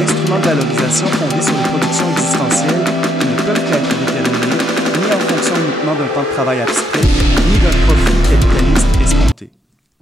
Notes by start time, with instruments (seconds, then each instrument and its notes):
Already playing: ambient pad D#3 F3 G4 A#4 D5, riser
0.08 tine electric piano D#3 A#3 F4 G4 D5, snare, closed hi-hat, ride
0.27 closed hi-hat, ride
0.32 tine electric piano D#3 A#3 F4, cross-stick
0.37 tine electric piano G4 D5
0.43 snare, closed hi-hat, ride
0.61 closed hi-hat, ride
0.70 ride
0.78 cross-stick, snare, closed hi-hat, ride
0.87 snare
0.96 closed hi-hat, ride
1.05 snare
1.13 snare, closed hi-hat, ride
1.22 cross-stick
1.29 tine electric piano D#3 A#3 F4 G4 D5, soft synth lead G5, closed hi-hat, ride
1.39 cross-stick
1.46 tine electric piano E3 C4 G4 B4 D5, ambient pad E4 G4 B4, snare, closed hi-hat, ride
1.56 snare
1.65 snare, closed hi-hat, ride
1.71 tine electric piano E3 C4 G4
1.76 tine electric piano B4 D5
1.82 soft synth lead A5, snare, closed hi-hat, open hi-hat
2.00 snare, closed hi-hat, ride
2.16 tine electric piano E3 C4 G4 B4 D5, soft synth lead G5, snare, closed hi-hat, ride
2.35 snare, closed hi-hat, ride
2.40 tine electric piano E3 C4 G4
2.45 tine electric piano B4 D5
2.52 soft synth lead F5, snare, closed hi-hat, ride
2.60 snare
2.69 soft synth lead E5, snare, closed hi-hat, ride
2.85 tine electric piano E3 C4 G4 B4 D5, snare, closed hi-hat, ride
3.04 snare, closed hi-hat, ride
3.10 tine electric piano E3 C4 G4
3.14 tine electric piano B4 D5
3.21 snare, closed hi-hat, ride
3.39 snare, closed hi-hat, ride
3.47 ride
3.54 tine electric piano E3 C4 G4 B4 D5, snare, closed hi-hat, ride
3.65 snare
3.73 snare, closed hi-hat, ride
3.79 tine electric piano E3 C4 G4, snare
3.84 tine electric piano B4 D5
3.91 snare, closed hi-hat, ride
4.08 snare, closed hi-hat, ride
4.24 tine electric piano E3 C4 G4 B4 D5, ambient pad F3 A4 C5, snare, closed hi-hat, ride
4.34 snare
4.43 snare, closed hi-hat, ride
4.49 tine electric piano E3 C4 G4, snare
4.53 tine electric piano B4 D5
4.59 tine electric piano E3 C4 G4 B4 D5, snare, closed hi-hat, open hi-hat
4.69 snare
4.77 snare, closed hi-hat, ride
4.83 tine electric piano E3 C4 G4, snare
4.88 tine electric piano B4 D5
4.93 tine electric piano E3 C4 G4 B4 D5, snare, closed hi-hat, ride
5.03 snare
5.12 snare, closed hi-hat, ride
5.18 tine electric piano E3 C4 G4, snare
5.23 tine electric piano B4 D5
5.28 tine electric piano E3 C4 G4 B4 D5, snare, closed hi-hat, ride
5.38 snare
5.47 snare, closed hi-hat, ride
5.53 tine electric piano E3 C4 G4, snare
5.57 tine electric piano B4 D5
6.68 snare
6.77 snare
6.94 snare
7.01 sub bass D1, tine electric piano D3 C4 E4 F4 D5, ambient pad F3 C4 E5, soft synth lead D4, kick, closed hi-hat, crash, ride, downlifter
7.11 snare
7.20 kick, cross-stick, closed hi-hat, ride
7.26 sub bass D1, tine electric piano D3 C4 E5
7.31 tine electric piano F4 D5
7.37 snare, closed hi-hat, open hi-hat
7.46 cross-stick
7.55 sub bass D1, kick, closed hi-hat, ride
7.72 soft synth lead F4, closed hi-hat, ride
7.81 sub bass A1
7.90 closed hi-hat, ride
7.98 sub bass D1
8.07 snare, closed hi-hat, ride
8.16 snare
8.23 sub bass A1, tine electric piano D3 C4 E4 F4 D5, cross-stick, open hi-hat, ride
8.40 sub bass D1, tine electric piano D3 C4 E4 F4 D5, soft synth lead F4, kick, closed hi-hat, ride
8.50 snare
8.59 cross-stick, closed hi-hat, ride
8.65 sub bass D1, tine electric piano D3 C4 E4
8.70 tine electric piano F3 D5
8.76 soft synth lead E4, snare, closed hi-hat, ride
8.85 cross-stick
8.94 sub bass D1, kick, closed hi-hat, ride
9.03 ride
9.11 soft synth lead D4, closed hi-hat, ride
9.20 sub bass A1, snare
9.28 soft synth lead D4, kick, closed hi-hat